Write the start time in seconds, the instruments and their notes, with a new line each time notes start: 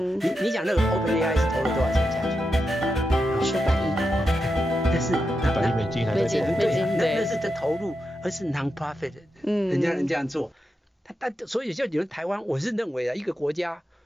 0.21 pan flute E5
0.36 pan flute D5
0.65 pan flute C5
0.77 nylon-string guitar A2, charango E4 A4 C5 E5 A5, pan flute A4, bombo low
1.06 nylon-string guitar A3 C4 E4, charango E4 C5 E5 A5, pan flute C5
1.21 charango E4 C5 A5, pan flute B4
1.35 nylon-string guitar E2, charango E4 A4 C5 E5 A5, pan flute C5, bombo low
1.51 pan flute D5
1.64 nylon-string guitar A3 C4 E4, charango E4 C5 E5 A5, pan flute E5, bombo rim
1.79 charango E4 C5 A5, bombo low
1.94 nylon-string guitar E2, charango E4 G4 B4 E5 G5, bombo low
2.22 nylon-string guitar G3 B3 E4, charango E4 B4 E5 G5
2.38 charango E4 B4 G5
2.52 nylon-string guitar B2, charango E4 G4 B4 E5 G5, pan flute E5, bombo low
2.67 pan flute D5
2.81 nylon-string guitar G3 B3 E4, charango E4 B4 E5 G5, bombo rim
2.95 charango E4 B4 G5, pan flute B4, bombo low
3.10 nylon-string guitar C3, charango E4 G4 C5 E5 G5, pan flute G4, bombo low
3.40 nylon-string guitar G3 C4 E4, charango E4 C5 E5 G5
3.53 charango E4 C5 G5, pan flute E5
3.68 nylon-string guitar G2, charango E4 G4 C5 E5 G5, bombo low
3.96 nylon-string guitar G3 C4 E4, charango E4 C5 E5 G5, pan flute D5, bombo rim
4.12 charango E4 C5 G5, bombo low
4.26 nylon-string guitar E3, charango E4 G4 B4 E5 G5, pan flute E5, bombo low
4.33 pan flute G5
4.41 pan flute E5
4.55 nylon-string guitar B3 E4 G4, charango E4 B4 E5 G5, bombo low
4.70 charango E4 B4 G5
4.84 nylon-string guitar B2, charango E4 G4 B4 E5 G5, bombo low
5.13 nylon-string guitar B3 E4 G4, charango E4 B4 E5 G5, bombo rim
5.20 nylon-string guitar E2
5.27 nylon-string guitar B2, charango E4 B4 G5
5.38 nylon-string guitar E3, charango G4 E5
5.43 nylon-string guitar B3, charango E4 B4, pan flute E5, bombo low
5.49 charango G5
5.56 nylon-string guitar G4
5.65 nylon-string guitar B4